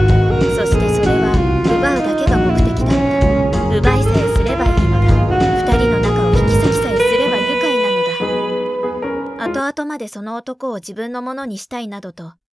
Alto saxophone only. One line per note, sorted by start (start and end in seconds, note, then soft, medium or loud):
0.00 0.32 F#4 medium
0.31 0.76 A#4 medium
0.75 1.04 G#4 medium
1.06 1.39 F#4 medium
1.37 1.67 F4 medium
1.69 2.01 F4 medium
2.00 2.28 D#4 medium
2.27 2.32 F4 medium
2.27 2.51 F#4 loud
2.50 2.80 E4 medium
2.81 3.55 C#4 medium
3.86 3.95 G#4 loud
4.05 4.45 A#4 loud
4.49 5.25 F4 loud
5.31 5.70 F#4 medium
5.73 6.07 A#4 loud
6.05 6.37 G#4 loud
6.36 6.97 A#4 loud
7.00 9.13 B4 loud